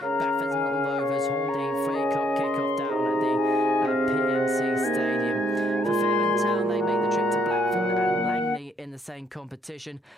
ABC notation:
X:1
M:3/4
L:1/16
Q:1/4=62
K:Db
V:1 name="Flute"
b2 a2 f2 b2 a2 c'2 | b2 a2 e8 | c'3 z b3 a g4 |]
V:2 name="Oboe"
f4 d4 e4 | e4 f2 g2 a4 | a2 z2 g8 |]
V:3 name="Clarinet"
B12 | A4 A4 E4 | F2 G8 z2 |]
V:4 name="French horn"
D12 | E4 C4 B,2 A,2- | A,6 z2 G,2 B,2 |]
V:5 name="Bassoon" clef=bass
D,12 | C,12 | B,,8- B,,2 z2 |]